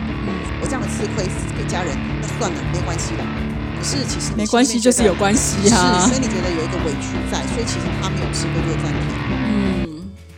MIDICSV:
0, 0, Header, 1, 4, 480
1, 0, Start_track
1, 0, Tempo, 362976
1, 848, Time_signature, 4, 2, 24, 8
1, 7086, Tempo, 358209
1, 13109, End_track
2, 0, Start_track
2, 0, Title_t, "Distorted electric guitar"
2, 0, Program_c, 0, 30
2, 0, Note_on_c, 0, 38, 76
2, 111, Note_on_c, 0, 50, 74
2, 146, Note_on_c, 0, 45, 69
2, 151, Note_off_c, 0, 38, 0
2, 156, Note_on_c, 0, 38, 70
2, 349, Note_off_c, 0, 38, 0
2, 355, Note_on_c, 0, 38, 75
2, 361, Note_off_c, 0, 45, 0
2, 377, Note_on_c, 0, 45, 86
2, 388, Note_off_c, 0, 50, 0
2, 393, Note_on_c, 0, 50, 84
2, 597, Note_off_c, 0, 50, 0
2, 602, Note_on_c, 0, 50, 70
2, 622, Note_off_c, 0, 45, 0
2, 638, Note_on_c, 0, 45, 63
2, 826, Note_off_c, 0, 38, 0
2, 832, Note_on_c, 0, 38, 87
2, 836, Note_off_c, 0, 45, 0
2, 852, Note_on_c, 0, 45, 83
2, 866, Note_off_c, 0, 50, 0
2, 872, Note_on_c, 0, 50, 96
2, 1067, Note_off_c, 0, 50, 0
2, 1073, Note_on_c, 0, 50, 62
2, 1096, Note_off_c, 0, 45, 0
2, 1112, Note_on_c, 0, 45, 57
2, 1320, Note_off_c, 0, 38, 0
2, 1326, Note_on_c, 0, 38, 70
2, 1336, Note_off_c, 0, 45, 0
2, 1352, Note_on_c, 0, 45, 70
2, 1370, Note_off_c, 0, 50, 0
2, 1376, Note_on_c, 0, 50, 69
2, 1554, Note_off_c, 0, 50, 0
2, 1559, Note_on_c, 0, 50, 80
2, 1577, Note_off_c, 0, 45, 0
2, 1593, Note_on_c, 0, 45, 86
2, 1607, Note_off_c, 0, 38, 0
2, 1613, Note_on_c, 0, 38, 73
2, 1799, Note_off_c, 0, 38, 0
2, 1802, Note_off_c, 0, 45, 0
2, 1804, Note_on_c, 0, 38, 74
2, 1818, Note_on_c, 0, 45, 78
2, 1835, Note_off_c, 0, 50, 0
2, 1841, Note_on_c, 0, 50, 77
2, 2031, Note_off_c, 0, 50, 0
2, 2036, Note_on_c, 0, 50, 74
2, 2050, Note_off_c, 0, 45, 0
2, 2066, Note_on_c, 0, 45, 72
2, 2083, Note_off_c, 0, 38, 0
2, 2088, Note_on_c, 0, 38, 70
2, 2272, Note_off_c, 0, 38, 0
2, 2277, Note_on_c, 0, 38, 74
2, 2288, Note_off_c, 0, 45, 0
2, 2303, Note_on_c, 0, 45, 80
2, 2319, Note_off_c, 0, 50, 0
2, 2324, Note_on_c, 0, 50, 76
2, 2504, Note_off_c, 0, 50, 0
2, 2510, Note_on_c, 0, 50, 67
2, 2537, Note_off_c, 0, 45, 0
2, 2553, Note_on_c, 0, 45, 64
2, 2757, Note_off_c, 0, 38, 0
2, 2762, Note_on_c, 0, 38, 89
2, 2769, Note_off_c, 0, 45, 0
2, 2785, Note_on_c, 0, 45, 94
2, 2806, Note_off_c, 0, 50, 0
2, 2811, Note_on_c, 0, 50, 93
2, 2982, Note_off_c, 0, 50, 0
2, 2987, Note_on_c, 0, 50, 61
2, 3017, Note_off_c, 0, 45, 0
2, 3033, Note_on_c, 0, 45, 55
2, 3216, Note_off_c, 0, 38, 0
2, 3222, Note_on_c, 0, 38, 65
2, 3224, Note_off_c, 0, 45, 0
2, 3240, Note_on_c, 0, 45, 72
2, 3263, Note_off_c, 0, 50, 0
2, 3268, Note_on_c, 0, 50, 79
2, 3463, Note_off_c, 0, 50, 0
2, 3468, Note_on_c, 0, 50, 89
2, 3471, Note_off_c, 0, 45, 0
2, 3487, Note_on_c, 0, 45, 77
2, 3498, Note_off_c, 0, 38, 0
2, 3503, Note_on_c, 0, 38, 65
2, 3692, Note_off_c, 0, 38, 0
2, 3708, Note_on_c, 0, 38, 72
2, 3720, Note_off_c, 0, 45, 0
2, 3735, Note_off_c, 0, 50, 0
2, 3736, Note_on_c, 0, 45, 77
2, 3751, Note_on_c, 0, 50, 88
2, 3930, Note_off_c, 0, 50, 0
2, 3946, Note_on_c, 0, 50, 78
2, 3951, Note_off_c, 0, 45, 0
2, 3967, Note_on_c, 0, 45, 75
2, 3971, Note_off_c, 0, 38, 0
2, 3987, Note_on_c, 0, 38, 62
2, 4170, Note_off_c, 0, 38, 0
2, 4186, Note_on_c, 0, 38, 73
2, 4193, Note_off_c, 0, 45, 0
2, 4209, Note_on_c, 0, 45, 76
2, 4210, Note_off_c, 0, 50, 0
2, 4225, Note_on_c, 0, 50, 80
2, 4417, Note_off_c, 0, 50, 0
2, 4433, Note_on_c, 0, 50, 77
2, 4463, Note_off_c, 0, 45, 0
2, 4479, Note_on_c, 0, 45, 59
2, 4649, Note_off_c, 0, 38, 0
2, 4665, Note_on_c, 0, 38, 82
2, 4673, Note_off_c, 0, 45, 0
2, 4689, Note_on_c, 0, 45, 90
2, 4693, Note_off_c, 0, 50, 0
2, 4709, Note_on_c, 0, 50, 99
2, 4901, Note_off_c, 0, 50, 0
2, 4917, Note_on_c, 0, 50, 66
2, 4939, Note_off_c, 0, 45, 0
2, 4955, Note_on_c, 0, 45, 59
2, 5142, Note_off_c, 0, 38, 0
2, 5158, Note_on_c, 0, 38, 68
2, 5166, Note_off_c, 0, 45, 0
2, 5181, Note_on_c, 0, 45, 70
2, 5185, Note_off_c, 0, 50, 0
2, 5201, Note_on_c, 0, 50, 80
2, 5388, Note_off_c, 0, 50, 0
2, 5404, Note_on_c, 0, 50, 88
2, 5413, Note_off_c, 0, 45, 0
2, 5429, Note_on_c, 0, 45, 87
2, 5430, Note_off_c, 0, 38, 0
2, 5446, Note_on_c, 0, 38, 75
2, 5634, Note_off_c, 0, 50, 0
2, 5646, Note_off_c, 0, 45, 0
2, 5655, Note_off_c, 0, 38, 0
2, 6581, Note_on_c, 0, 38, 96
2, 6608, Note_on_c, 0, 45, 97
2, 6633, Note_on_c, 0, 50, 100
2, 8232, Note_off_c, 0, 50, 0
2, 8248, Note_on_c, 0, 50, 101
2, 8261, Note_off_c, 0, 38, 0
2, 8264, Note_off_c, 0, 45, 0
2, 8280, Note_on_c, 0, 45, 93
2, 8299, Note_on_c, 0, 38, 82
2, 8480, Note_off_c, 0, 38, 0
2, 8485, Note_on_c, 0, 48, 98
2, 8495, Note_off_c, 0, 50, 0
2, 8509, Note_off_c, 0, 45, 0
2, 8514, Note_on_c, 0, 55, 96
2, 8537, Note_on_c, 0, 60, 106
2, 10150, Note_off_c, 0, 60, 0
2, 10166, Note_on_c, 0, 60, 91
2, 10173, Note_off_c, 0, 48, 0
2, 10188, Note_off_c, 0, 55, 0
2, 10201, Note_on_c, 0, 55, 83
2, 10217, Note_on_c, 0, 48, 80
2, 10413, Note_off_c, 0, 48, 0
2, 10413, Note_off_c, 0, 60, 0
2, 10418, Note_on_c, 0, 38, 89
2, 10431, Note_off_c, 0, 55, 0
2, 10443, Note_on_c, 0, 45, 97
2, 10465, Note_on_c, 0, 50, 94
2, 12070, Note_off_c, 0, 50, 0
2, 12086, Note_on_c, 0, 50, 103
2, 12097, Note_off_c, 0, 38, 0
2, 12100, Note_off_c, 0, 45, 0
2, 12116, Note_on_c, 0, 45, 83
2, 12138, Note_on_c, 0, 38, 82
2, 12321, Note_off_c, 0, 38, 0
2, 12326, Note_on_c, 0, 48, 96
2, 12332, Note_off_c, 0, 50, 0
2, 12347, Note_off_c, 0, 45, 0
2, 12357, Note_on_c, 0, 55, 92
2, 12382, Note_on_c, 0, 60, 94
2, 13109, Note_off_c, 0, 48, 0
2, 13109, Note_off_c, 0, 55, 0
2, 13109, Note_off_c, 0, 60, 0
2, 13109, End_track
3, 0, Start_track
3, 0, Title_t, "Fingered electric bass"
3, 0, Program_c, 1, 33
3, 114, Note_on_c, 1, 36, 73
3, 327, Note_off_c, 1, 36, 0
3, 366, Note_on_c, 1, 26, 87
3, 574, Note_off_c, 1, 26, 0
3, 599, Note_on_c, 1, 26, 81
3, 810, Note_off_c, 1, 26, 0
3, 844, Note_on_c, 1, 26, 88
3, 1045, Note_off_c, 1, 26, 0
3, 1053, Note_on_c, 1, 26, 86
3, 1276, Note_off_c, 1, 26, 0
3, 1311, Note_on_c, 1, 26, 78
3, 1527, Note_off_c, 1, 26, 0
3, 1564, Note_on_c, 1, 26, 81
3, 1774, Note_off_c, 1, 26, 0
3, 1810, Note_on_c, 1, 26, 85
3, 2018, Note_off_c, 1, 26, 0
3, 2051, Note_on_c, 1, 26, 76
3, 2259, Note_off_c, 1, 26, 0
3, 2289, Note_on_c, 1, 26, 90
3, 2498, Note_off_c, 1, 26, 0
3, 2527, Note_on_c, 1, 26, 85
3, 2737, Note_off_c, 1, 26, 0
3, 2765, Note_on_c, 1, 26, 84
3, 2976, Note_off_c, 1, 26, 0
3, 3008, Note_on_c, 1, 26, 89
3, 3217, Note_off_c, 1, 26, 0
3, 3255, Note_on_c, 1, 26, 89
3, 3462, Note_off_c, 1, 26, 0
3, 3482, Note_on_c, 1, 26, 81
3, 3695, Note_off_c, 1, 26, 0
3, 3730, Note_on_c, 1, 26, 92
3, 3939, Note_off_c, 1, 26, 0
3, 3973, Note_on_c, 1, 36, 76
3, 4181, Note_off_c, 1, 36, 0
3, 4207, Note_on_c, 1, 26, 90
3, 4417, Note_off_c, 1, 26, 0
3, 4445, Note_on_c, 1, 26, 85
3, 4657, Note_off_c, 1, 26, 0
3, 4700, Note_on_c, 1, 26, 85
3, 4905, Note_off_c, 1, 26, 0
3, 4938, Note_on_c, 1, 26, 89
3, 5143, Note_off_c, 1, 26, 0
3, 5200, Note_on_c, 1, 26, 78
3, 5396, Note_off_c, 1, 26, 0
3, 5419, Note_on_c, 1, 26, 82
3, 5623, Note_off_c, 1, 26, 0
3, 6616, Note_on_c, 1, 26, 88
3, 6837, Note_off_c, 1, 26, 0
3, 6876, Note_on_c, 1, 26, 93
3, 7081, Note_off_c, 1, 26, 0
3, 7089, Note_on_c, 1, 38, 89
3, 7314, Note_off_c, 1, 38, 0
3, 7322, Note_on_c, 1, 26, 90
3, 7551, Note_off_c, 1, 26, 0
3, 7568, Note_on_c, 1, 36, 88
3, 8021, Note_off_c, 1, 36, 0
3, 8045, Note_on_c, 1, 26, 96
3, 8266, Note_off_c, 1, 26, 0
3, 8274, Note_on_c, 1, 36, 94
3, 8507, Note_off_c, 1, 36, 0
3, 8531, Note_on_c, 1, 36, 104
3, 8737, Note_off_c, 1, 36, 0
3, 8745, Note_on_c, 1, 36, 101
3, 8983, Note_off_c, 1, 36, 0
3, 9010, Note_on_c, 1, 36, 92
3, 9201, Note_off_c, 1, 36, 0
3, 9209, Note_on_c, 1, 31, 95
3, 9454, Note_off_c, 1, 31, 0
3, 9477, Note_on_c, 1, 36, 95
3, 9703, Note_off_c, 1, 36, 0
3, 9711, Note_on_c, 1, 36, 90
3, 9946, Note_off_c, 1, 36, 0
3, 9970, Note_on_c, 1, 31, 100
3, 10421, Note_off_c, 1, 31, 0
3, 10435, Note_on_c, 1, 26, 105
3, 10667, Note_off_c, 1, 26, 0
3, 10689, Note_on_c, 1, 26, 92
3, 10915, Note_off_c, 1, 26, 0
3, 10921, Note_on_c, 1, 38, 100
3, 11150, Note_off_c, 1, 38, 0
3, 11171, Note_on_c, 1, 26, 89
3, 11395, Note_off_c, 1, 26, 0
3, 11401, Note_on_c, 1, 36, 101
3, 11855, Note_off_c, 1, 36, 0
3, 11882, Note_on_c, 1, 26, 100
3, 12105, Note_off_c, 1, 26, 0
3, 12113, Note_on_c, 1, 36, 100
3, 12353, Note_off_c, 1, 36, 0
3, 12358, Note_on_c, 1, 36, 95
3, 12588, Note_off_c, 1, 36, 0
3, 12602, Note_on_c, 1, 36, 92
3, 12829, Note_off_c, 1, 36, 0
3, 12841, Note_on_c, 1, 36, 93
3, 13058, Note_off_c, 1, 36, 0
3, 13066, Note_on_c, 1, 31, 86
3, 13109, Note_off_c, 1, 31, 0
3, 13109, End_track
4, 0, Start_track
4, 0, Title_t, "Drums"
4, 111, Note_on_c, 9, 43, 64
4, 120, Note_on_c, 9, 36, 80
4, 243, Note_off_c, 9, 43, 0
4, 252, Note_off_c, 9, 36, 0
4, 359, Note_on_c, 9, 43, 75
4, 367, Note_on_c, 9, 38, 95
4, 492, Note_off_c, 9, 43, 0
4, 499, Note_off_c, 9, 38, 0
4, 604, Note_on_c, 9, 36, 84
4, 606, Note_on_c, 9, 43, 58
4, 736, Note_off_c, 9, 36, 0
4, 739, Note_off_c, 9, 43, 0
4, 845, Note_on_c, 9, 43, 78
4, 846, Note_on_c, 9, 36, 98
4, 977, Note_off_c, 9, 43, 0
4, 979, Note_off_c, 9, 36, 0
4, 1080, Note_on_c, 9, 43, 55
4, 1212, Note_off_c, 9, 43, 0
4, 1312, Note_on_c, 9, 43, 73
4, 1320, Note_on_c, 9, 38, 97
4, 1444, Note_off_c, 9, 43, 0
4, 1452, Note_off_c, 9, 38, 0
4, 1557, Note_on_c, 9, 43, 60
4, 1566, Note_on_c, 9, 36, 82
4, 1689, Note_off_c, 9, 43, 0
4, 1698, Note_off_c, 9, 36, 0
4, 1812, Note_on_c, 9, 36, 100
4, 1813, Note_on_c, 9, 43, 74
4, 1944, Note_off_c, 9, 36, 0
4, 1945, Note_off_c, 9, 43, 0
4, 2055, Note_on_c, 9, 36, 81
4, 2063, Note_on_c, 9, 43, 54
4, 2187, Note_off_c, 9, 36, 0
4, 2195, Note_off_c, 9, 43, 0
4, 2288, Note_on_c, 9, 43, 77
4, 2296, Note_on_c, 9, 38, 104
4, 2421, Note_off_c, 9, 43, 0
4, 2429, Note_off_c, 9, 38, 0
4, 2529, Note_on_c, 9, 36, 86
4, 2532, Note_on_c, 9, 43, 59
4, 2662, Note_off_c, 9, 36, 0
4, 2665, Note_off_c, 9, 43, 0
4, 2764, Note_on_c, 9, 43, 78
4, 2770, Note_on_c, 9, 36, 105
4, 2896, Note_off_c, 9, 43, 0
4, 2902, Note_off_c, 9, 36, 0
4, 3012, Note_on_c, 9, 43, 62
4, 3144, Note_off_c, 9, 43, 0
4, 3241, Note_on_c, 9, 43, 77
4, 3249, Note_on_c, 9, 38, 97
4, 3373, Note_off_c, 9, 43, 0
4, 3381, Note_off_c, 9, 38, 0
4, 3490, Note_on_c, 9, 36, 82
4, 3492, Note_on_c, 9, 43, 63
4, 3623, Note_off_c, 9, 36, 0
4, 3624, Note_off_c, 9, 43, 0
4, 3717, Note_on_c, 9, 43, 82
4, 3728, Note_on_c, 9, 36, 96
4, 3849, Note_off_c, 9, 43, 0
4, 3860, Note_off_c, 9, 36, 0
4, 3973, Note_on_c, 9, 36, 86
4, 3974, Note_on_c, 9, 43, 63
4, 4105, Note_off_c, 9, 36, 0
4, 4106, Note_off_c, 9, 43, 0
4, 4206, Note_on_c, 9, 43, 75
4, 4213, Note_on_c, 9, 38, 96
4, 4338, Note_off_c, 9, 43, 0
4, 4346, Note_off_c, 9, 38, 0
4, 4448, Note_on_c, 9, 43, 63
4, 4455, Note_on_c, 9, 36, 83
4, 4580, Note_off_c, 9, 43, 0
4, 4587, Note_off_c, 9, 36, 0
4, 4694, Note_on_c, 9, 43, 76
4, 4697, Note_on_c, 9, 36, 98
4, 4827, Note_off_c, 9, 43, 0
4, 4829, Note_off_c, 9, 36, 0
4, 4940, Note_on_c, 9, 43, 54
4, 5073, Note_off_c, 9, 43, 0
4, 5178, Note_on_c, 9, 43, 71
4, 5186, Note_on_c, 9, 38, 102
4, 5311, Note_off_c, 9, 43, 0
4, 5319, Note_off_c, 9, 38, 0
4, 5417, Note_on_c, 9, 36, 82
4, 5418, Note_on_c, 9, 43, 63
4, 5549, Note_off_c, 9, 36, 0
4, 5550, Note_off_c, 9, 43, 0
4, 5658, Note_on_c, 9, 36, 97
4, 5668, Note_on_c, 9, 49, 81
4, 5790, Note_off_c, 9, 36, 0
4, 5800, Note_off_c, 9, 49, 0
4, 6611, Note_on_c, 9, 36, 111
4, 6615, Note_on_c, 9, 49, 112
4, 6615, Note_on_c, 9, 57, 65
4, 6622, Note_on_c, 9, 38, 119
4, 6743, Note_off_c, 9, 36, 0
4, 6747, Note_off_c, 9, 49, 0
4, 6747, Note_off_c, 9, 57, 0
4, 6755, Note_off_c, 9, 38, 0
4, 7086, Note_on_c, 9, 36, 100
4, 7093, Note_on_c, 9, 57, 66
4, 7101, Note_on_c, 9, 38, 110
4, 7220, Note_off_c, 9, 36, 0
4, 7227, Note_off_c, 9, 57, 0
4, 7235, Note_off_c, 9, 38, 0
4, 7568, Note_on_c, 9, 36, 118
4, 7572, Note_on_c, 9, 57, 67
4, 7580, Note_on_c, 9, 38, 115
4, 7702, Note_off_c, 9, 36, 0
4, 7706, Note_off_c, 9, 57, 0
4, 7714, Note_off_c, 9, 38, 0
4, 8041, Note_on_c, 9, 57, 69
4, 8046, Note_on_c, 9, 36, 117
4, 8049, Note_on_c, 9, 38, 120
4, 8175, Note_off_c, 9, 57, 0
4, 8180, Note_off_c, 9, 36, 0
4, 8183, Note_off_c, 9, 38, 0
4, 8524, Note_on_c, 9, 57, 61
4, 8528, Note_on_c, 9, 36, 114
4, 8532, Note_on_c, 9, 38, 117
4, 8658, Note_off_c, 9, 57, 0
4, 8662, Note_off_c, 9, 36, 0
4, 8666, Note_off_c, 9, 38, 0
4, 9008, Note_on_c, 9, 36, 105
4, 9009, Note_on_c, 9, 57, 64
4, 9017, Note_on_c, 9, 38, 108
4, 9142, Note_off_c, 9, 36, 0
4, 9143, Note_off_c, 9, 57, 0
4, 9151, Note_off_c, 9, 38, 0
4, 9483, Note_on_c, 9, 57, 64
4, 9485, Note_on_c, 9, 36, 110
4, 9491, Note_on_c, 9, 38, 120
4, 9617, Note_off_c, 9, 57, 0
4, 9619, Note_off_c, 9, 36, 0
4, 9625, Note_off_c, 9, 38, 0
4, 9963, Note_on_c, 9, 57, 68
4, 9966, Note_on_c, 9, 36, 113
4, 9971, Note_on_c, 9, 38, 105
4, 10097, Note_off_c, 9, 57, 0
4, 10100, Note_off_c, 9, 36, 0
4, 10105, Note_off_c, 9, 38, 0
4, 10433, Note_on_c, 9, 57, 65
4, 10441, Note_on_c, 9, 36, 106
4, 10441, Note_on_c, 9, 38, 120
4, 10567, Note_off_c, 9, 57, 0
4, 10575, Note_off_c, 9, 36, 0
4, 10575, Note_off_c, 9, 38, 0
4, 10912, Note_on_c, 9, 57, 63
4, 10920, Note_on_c, 9, 38, 114
4, 10923, Note_on_c, 9, 36, 113
4, 11046, Note_off_c, 9, 57, 0
4, 11054, Note_off_c, 9, 38, 0
4, 11057, Note_off_c, 9, 36, 0
4, 11400, Note_on_c, 9, 57, 75
4, 11402, Note_on_c, 9, 36, 119
4, 11408, Note_on_c, 9, 38, 124
4, 11534, Note_off_c, 9, 57, 0
4, 11536, Note_off_c, 9, 36, 0
4, 11542, Note_off_c, 9, 38, 0
4, 11884, Note_on_c, 9, 36, 114
4, 11892, Note_on_c, 9, 57, 72
4, 11900, Note_on_c, 9, 38, 112
4, 12018, Note_off_c, 9, 36, 0
4, 12026, Note_off_c, 9, 57, 0
4, 12034, Note_off_c, 9, 38, 0
4, 12363, Note_on_c, 9, 36, 112
4, 12373, Note_on_c, 9, 57, 64
4, 12381, Note_on_c, 9, 38, 110
4, 12497, Note_off_c, 9, 36, 0
4, 12507, Note_off_c, 9, 57, 0
4, 12515, Note_off_c, 9, 38, 0
4, 12845, Note_on_c, 9, 57, 59
4, 12847, Note_on_c, 9, 36, 118
4, 12853, Note_on_c, 9, 38, 108
4, 12979, Note_off_c, 9, 57, 0
4, 12981, Note_off_c, 9, 36, 0
4, 12987, Note_off_c, 9, 38, 0
4, 13109, End_track
0, 0, End_of_file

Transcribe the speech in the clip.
嗯，我这样的吃亏是给家人，那算了，没关系啦。可是其实你没关系，就是有关系啊是，。所以你觉得有一个委屈在，所以其实他没有吃亏就占便宜。嗯